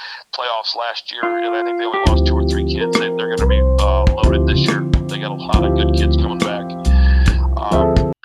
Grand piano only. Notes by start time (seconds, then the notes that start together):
2.05 F3 C4 E4 G4
4.22 F3 C4 E4 G4
5.53 F3 C4 E4 F4
5.64 G4
7.71 F3 C4 G#4 E5
7.81 A4